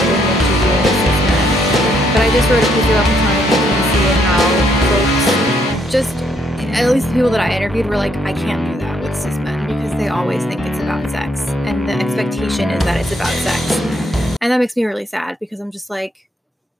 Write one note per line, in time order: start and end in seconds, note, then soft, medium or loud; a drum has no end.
0.00 0.11 E1 medium
0.00 0.16 E2 medium
0.00 0.17 B2 loud
0.00 0.39 E3 medium
0.00 0.40 G#3 medium
0.00 0.40 B3 medium
0.00 0.41 E4 medium
0.17 0.33 E1 medium
0.17 0.39 E2 medium
0.17 0.39 B2 medium
0.17 0.39 E3 medium
0.40 0.55 G1 loud
0.40 0.84 G2 loud
0.40 0.83 D3 loud
0.40 0.64 G3 loud
0.40 0.63 B3 loud
0.40 0.62 D4 loud
0.40 kick loud
0.40 open hi-hat medium
0.62 0.78 G1 medium
0.62 0.82 G2 medium
0.62 0.83 D3 medium
0.62 0.84 G3 medium
0.62 0.85 B3 medium
0.62 0.86 D4 medium
0.62 kick medium
0.83 0.99 G1 medium
0.83 1.04 G2 medium
0.83 1.27 D3 medium
0.83 1.07 G3 medium
0.83 1.06 B3 medium
0.83 1.05 D4 medium
0.83 snare loud
0.83 open hi-hat medium
1.06 1.22 G1 medium
1.06 1.26 G2 loud
1.06 1.27 D3 medium
1.06 1.28 G3 medium
1.06 1.28 B3 medium
1.06 1.29 D4 medium
1.06 kick medium
1.27 1.44 E2 medium
1.27 1.72 G2 medium
1.27 1.71 D3 loud
1.27 1.52 G3 medium
1.27 1.51 B3 loud
1.27 1.49 D4 loud
1.27 kick loud
1.27 open hi-hat medium
1.49 1.65 G1 loud
1.49 1.71 G2 medium
1.49 1.72 D3 medium
1.49 1.72 G3 medium
1.49 1.73 B3 medium
1.49 1.74 D4 medium
1.70 1.87 B1 medium
1.70 1.93 G2 medium
1.70 2.14 D3 medium
1.70 2.16 G3 medium
1.70 2.16 B3 medium
1.70 snare loud
1.70 open hi-hat medium
1.75 2.17 D4 medium
1.94 2.10 C#2 loud
1.94 2.15 G2 medium
1.94 2.16 D3 medium
1.94 2.16 G3 medium
2.16 2.32 D2 loud
2.16 2.59 D3 loud
2.16 2.39 F#3 loud
2.16 2.39 A3 loud
2.16 2.37 D4 loud
2.16 kick loud
2.16 open hi-hat medium
2.38 2.54 D2 medium
2.38 2.59 D3 medium
2.38 2.60 F#3 medium
2.38 2.61 A3 medium
2.38 2.62 D4 medium
2.38 kick medium
2.60 2.76 D2 medium
2.60 3.03 D3 medium
2.60 2.84 F#3 medium
2.60 2.83 A3 medium
2.60 2.81 D4 loud
2.60 snare loud
2.60 open hi-hat medium
2.82 2.99 A1 medium
2.82 3.02 D3 medium
2.82 3.04 F#3 medium
2.82 3.05 A3 medium
2.82 3.06 D4 medium
2.82 kick medium
3.05 3.21 D2 medium
3.05 3.46 D3 medium
3.05 3.29 F#3 medium
3.05 3.27 A3 loud
3.05 3.26 D4 loud
3.05 kick loud
3.05 open hi-hat medium
3.26 3.42 D2 medium
3.26 3.46 D3 loud
3.26 3.48 F#3 medium
3.26 3.48 A3 medium
3.26 3.49 D4 medium
3.48 3.64 D2 medium
3.48 3.91 D3 medium
3.48 3.92 F#3 medium
3.48 3.92 A3 loud
3.48 3.93 D4 loud
3.48 open hi-hat medium
3.52 snare loud
3.69 3.94 B1 medium
3.69 3.91 D3 medium
3.69 3.91 A3 medium
3.69 3.92 D4 loud
3.93 4.09 C#2 loud
3.93 4.35 C#3 loud
3.93 4.16 E3 loud
3.93 4.15 G#3 loud
3.93 4.13 C#4 loud
3.93 kick loud
3.93 open hi-hat medium
4.14 4.31 C#2 medium
4.14 4.36 C#3 medium
4.14 4.36 E3 medium
4.14 4.37 G#3 medium
4.14 4.38 C#4 medium
4.14 kick medium
4.37 4.53 C#2 loud
4.37 4.80 C#3 medium
4.37 4.61 E3 medium
4.37 4.60 G#3 medium
4.37 4.58 C#4 medium
4.37 snare loud
4.37 open hi-hat medium
4.59 4.75 C#2 loud
4.59 4.80 C#3 loud
4.59 4.81 E3 medium
4.59 4.82 G#3 medium
4.59 4.82 C#4 medium
4.59 kick medium
4.81 4.97 B2 medium
4.81 5.24 C#3 medium
4.81 5.04 E3 medium
4.81 5.03 G#3 medium
4.81 5.01 C#4 loud
4.81 kick loud
4.81 open hi-hat medium
5.02 5.19 C#2 medium
5.02 5.25 C#3 medium
5.02 5.25 E3 medium
5.02 5.25 G#3 medium
5.02 5.26 C#4 medium
5.25 5.41 F#2 medium
5.25 5.68 C#3 medium
5.25 5.69 E3 medium
5.25 5.69 G#3 medium
5.25 5.70 C#4 medium
5.25 snare loud
5.25 open hi-hat medium
5.47 5.63 B2 loud
5.47 5.69 C#3 medium
5.47 5.69 G#3 medium
5.47 5.69 C#4 medium
5.70 5.87 E1 loud
5.70 6.35 E3 medium
5.92 6.09 E1 medium
6.14 6.31 E1 medium
6.14 7.25 B3 medium
6.36 6.53 E1 medium
6.36 6.78 E3 medium
6.58 6.92 D2 medium
6.58 7.00 G#3 medium
6.79 7.47 E3 medium
7.01 7.19 E1 medium
7.01 7.47 G#3 medium
7.24 7.42 E1 medium
7.24 7.47 E4 medium
7.46 7.63 G1 medium
7.46 8.59 G2 medium
7.69 7.86 G1 medium
7.91 8.08 G1 medium
7.91 9.03 B3 medium
8.14 8.31 G1 medium
8.14 8.57 D3 medium
8.36 8.69 E2 medium
8.36 8.79 G3 medium
8.58 9.24 D3 medium
8.80 8.98 G1 medium
8.80 9.25 G3 medium
9.02 9.20 G1 medium
9.02 9.25 D4 medium
9.25 9.42 D2 medium
9.25 9.90 D3 medium
9.47 9.64 D2 medium
9.68 9.87 D2 medium
9.68 10.80 A3 medium
9.91 10.09 D2 medium
9.91 10.34 D3 medium
10.13 10.48 B2 medium
10.13 10.57 F#3 medium
10.35 11.01 D3 medium
10.58 10.75 D2 medium
10.58 11.03 F#3 medium
10.79 10.98 D2 medium
10.79 11.02 D4 medium
11.02 11.20 C#2 loud
11.02 11.68 C#3 medium
11.27 11.43 C#2 medium
11.47 11.64 C#2 medium
11.47 12.58 C#4 medium
11.69 11.87 C#2 medium
11.69 12.14 C#3 medium
11.93 12.26 B2 medium
11.93 12.36 G#3 medium
12.15 12.81 C#3 medium
12.37 12.54 C#2 medium
12.37 12.81 G#3 medium
12.59 12.82 F#2 medium
12.59 12.81 E4 medium
12.80 12.97 E1 loud
12.80 13.46 E3 medium
12.80 kick loud
12.80 open hi-hat medium
13.01 13.18 E1 medium
13.01 open hi-hat medium
13.24 13.41 E1 medium
13.24 14.36 B3 medium
13.24 open hi-hat medium
13.45 13.63 E1 medium
13.45 13.90 E3 medium
13.45 open hi-hat medium
13.67 14.01 D2 medium
13.67 14.13 G#3 medium
13.67 snare loud
13.67 open hi-hat medium
13.92 14.37 E3 medium
13.92 open hi-hat medium
14.14 14.30 E1 medium
14.14 14.37 G#3 medium
14.14 kick medium
14.14 open hi-hat medium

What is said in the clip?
I didn't interview any cis men, but I just wrote a piece about platonic intimacy and how folks just, at least the people that I interviewed, were like, I can't do that with cis men because they always think it's about sex and the expectation is that it's about sex. And that makes me really sad because I'm just like,